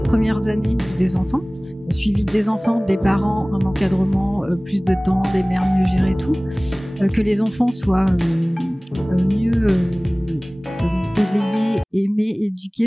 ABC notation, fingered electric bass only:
X:1
M:4/4
L:1/16
Q:"Swing 16ths" 1/4=81
K:Amix
V:1 name="Fingered electric bass" clef=bass
D,,3 B,,,8 A,,, z4 | D,,3 C,,8 B,,, B,,,2 C,,2 | D,,3 B,,,8 A,,, z4 | D,,3 B,,,8 A,,, z4 |]